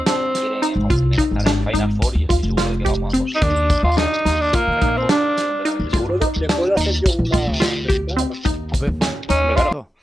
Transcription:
0.06 C4 D4, snare, closed hi-hat
0.35 snare, closed hi-hat
0.62 D#4, closed hi-hat
0.76 G#1
0.90 C2 F4, kick, closed hi-hat
1.18 D#4, kick, closed hi-hat
1.31 G#1
1.46 D4, snare, closed hi-hat
1.74 G#1 D#4, closed hi-hat
2.02 kick, closed hi-hat
2.15 D#2
2.29 D#2 F4, kick, closed hi-hat
2.43 F1
2.57 F4, snare, closed hi-hat
2.85 G4, kick, closed hi-hat
3.13 C4, closed hi-hat
3.35 D#4
3.42 D#2 D#3 D4, kick, closed hi-hat
3.70 kick, closed hi-hat
3.83 D#2 F4
3.97 D4 D#4, snare, closed hi-hat
4.25 D#2 D#4, snare, closed hi-hat
4.41 D4
4.53 A#3 F4, kick, closed hi-hat
4.68 D#3
4.82 A#1 D#4, kick, closed hi-hat
4.97 C4
5.09 D4, snare, closed hi-hat
5.38 snare, closed hi-hat
5.65 D#4, closed hi-hat
5.80 D#2
5.93 G2 F4, kick, closed hi-hat
6.21 D#4, kick, closed hi-hat
6.36 D#2
6.49 D4, snare, closed hi-hat
6.77 D#2 D#4, closed hi-hat
7.06 kick, closed hi-hat
7.19 A#1
7.32 A#1 F4, kick, closed hi-hat
7.47 D2
7.60 F4, snare, closed hi-hat
7.88 G4, kick, closed hi-hat
8.17 C4, closed hi-hat
8.45 D#2 D#4, kick, closed hi-hat
8.74 kick, closed hi-hat
8.87 D#2
9.01 C#4, snare, closed hi-hat
9.29 D#2 C#4 D#4, closed hi-hat
9.56 F4, kick, closed hi-hat

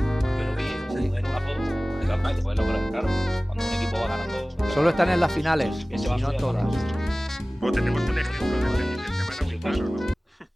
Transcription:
0.00 G#1 D#3 A#3 C4 D#4 G4
0.20 C3 F4, kick, ride
0.56 D#3 G4
0.66 C#2, closed hi-hat
0.89 A#3 C4 C#4 F#4, open hi-hat
1.01 F#1, kick, open hi-hat
1.23 C#3 F4
1.35 C#3 F#4, open hi-hat
1.56 E3 A#3 C4 C#4 E4 G#4
1.69 C#3 F#4, closed hi-hat
1.90 open hi-hat
2.02 F1 F3 A4, kick, open hi-hat
2.23 snare
2.36 closed hi-hat
2.57 G3 A3 C4 E4 C5, kick, ride
2.89 F3 A4, muted upright bass stroke, open hi-hat
3.03 F#1 F#3 A#3 C4 C#4 E4 C5, kick, open hi-hat
3.24 F#3 A#4
3.36 closed hi-hat
3.57 A#3 C#5, open hi-hat
3.70 F#1, open hi-hat
3.92 F#3 A#4
4.04 F1 G#3 C5, kick, open hi-hat
4.24 G3 A#4
4.38 closed hi-hat
4.59 G#3 C4 D#4 G4 C5, kick, ride
4.93 G3 G#3 C4 D#4 G4 A#4, muted upright bass stroke, open hi-hat
5.05 F1 G#3 C5, kick, open hi-hat
5.27 G3 A#4
5.39 closed hi-hat
5.59 G#3 C4 D#4 G4, open hi-hat
5.72 open hi-hat
5.92 G#2 A#3 C4 D#4 F4
6.06 G#1, kick, ride
6.39 A#1, kick, snare, hi-hat pedal, ride
6.61 G#3 A#3 C4 D#4 G4
6.73 D#2 C4, kick, snare, hi-hat pedal, ride
6.94 D#4, ride
7.06 C#2 E4, kick, ride
7.29 C#4
7.40 C2, kick, ride
7.61 G#3 A#3 C#4 E4 F#4, muted upright bass stroke
7.73 A#1 G#4, kick, snare, hi-hat pedal, ride
7.94 F4, ride
8.07 B1 F#4, kick, ride
8.30 G4
8.40 C#2 G#3 B3 C#4 D#4 F#4 G#4, kick, snare, hi-hat pedal, ride
8.52 B1
8.61 G#1 A#4, ride
8.74 D#2 B4, kick, snare, hi-hat pedal
8.95 G#4, ride
9.07 F#2 A#4, kick, ride
9.27 F#4, muted upright bass stroke, snare
9.41 E2, kick, snare, hi-hat pedal, ride
9.62 G#3 A#3 C#4 E4 F#4, ride
9.74 D#2, kick, ride
10.00 C5
10.08 F2, kick, ride

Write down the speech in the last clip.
que lo vi en, un- Sí. en una foto. o- exactamente, pues es lo que- claro. Cuando un equipo va ganando. está Solo claro están que- en las finales que se y va a no a todas. todo mundo, ¿no? Bueno, tenemos un ejemplo de este fin de semana muy claro, ¿no?